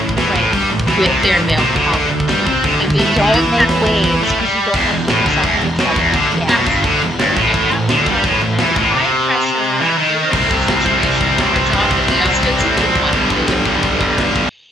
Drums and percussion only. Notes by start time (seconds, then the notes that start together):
0.09 kick
0.18 snare, open hi-hat
0.36 kick
0.53 kick, open hi-hat
0.80 kick
0.88 snare, open hi-hat
1.06 kick
1.23 kick, open hi-hat
1.50 kick
1.58 snare, open hi-hat
1.76 kick
1.93 kick, open hi-hat
2.20 kick
2.29 snare, open hi-hat
2.47 kick
2.64 kick, open hi-hat
2.90 kick
2.99 snare, open hi-hat
3.17 kick
3.33 kick, open hi-hat
3.60 kick
3.69 snare, open hi-hat
3.87 kick
4.04 kick, open hi-hat
4.30 kick
4.74 kick, crash
4.91 crash
5.08 snare, crash
5.26 kick, crash
5.43 kick, crash
5.61 crash
5.79 snare, crash
5.96 kick, crash
6.14 kick, crash
6.32 crash
6.49 snare, crash
6.67 kick, crash
6.84 kick, crash
7.02 crash
7.19 snare, crash
7.37 kick, crash
7.54 kick, crash
7.71 crash
7.89 snare, crash
8.06 kick, crash
8.24 kick, crash
8.41 crash
8.58 snare, crash
8.76 kick, crash
10.33 kick, crash
10.51 kick, crash
10.68 kick, snare, crash
10.86 kick, crash
11.03 kick, crash
11.21 kick, crash
11.38 kick, snare, crash
11.56 kick, crash
11.73 kick, crash
11.91 kick, crash
12.08 kick, snare, crash
12.26 kick, crash
12.43 kick, crash
12.60 kick, crash
12.77 kick, snare, crash
12.96 kick, crash
13.13 kick, crash
13.30 kick, crash
13.48 kick, snare, crash
13.65 kick, crash
13.83 kick, crash
14.01 kick, crash
14.18 kick, snare, crash
14.36 kick, crash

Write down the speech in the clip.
Right. with their male colleagues. And then don't make waves because you don't want to get yourself into trouble. Yeah. Absolutely. And now you've got them in a high pressure interview situation for a job that they ostensibly want or they wouldn't be there.